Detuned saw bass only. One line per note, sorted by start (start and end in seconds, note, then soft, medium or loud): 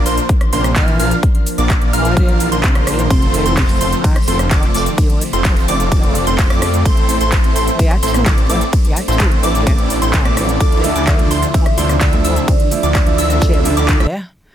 0.06 0.19 A#1 loud
0.53 0.74 A#1 medium
0.76 0.97 A#1 loud
1.00 1.12 A#1 loud
1.58 1.91 A#1 loud
1.93 2.14 A#1 medium
2.17 2.50 A#1 medium
2.52 3.08 A#1 loud
3.10 3.43 F1 loud
3.46 3.78 F1 loud
3.81 3.94 F1 medium
4.28 4.49 F1 loud
4.51 4.72 F1 loud
4.75 4.87 F1 loud
5.33 5.66 F1 loud
5.68 5.89 F1 medium
5.92 6.25 F1 medium
6.27 6.48 F1 medium
6.50 6.83 F2 loud
6.85 7.18 A1 loud
7.21 7.53 A1 loud
7.56 7.69 A1 loud
8.03 8.24 A1 loud
8.26 8.47 A1 loud
8.49 8.62 A1 loud
9.08 9.41 A1 loud
9.43 9.64 A1 loud
9.67 10.00 A1 loud
10.02 10.23 A1 loud
10.25 10.58 A1 loud
10.60 10.93 D2 loud
10.96 11.28 D2 loud
11.31 11.44 D2 loud
11.78 11.99 D2 loud
12.01 12.22 D2 loud
12.24 12.37 D2 loud
12.83 13.16 D2 loud
13.18 13.39 D2 loud
13.42 13.75 D2 loud
13.77 13.98 D2 loud
14.00 14.07 D2 loud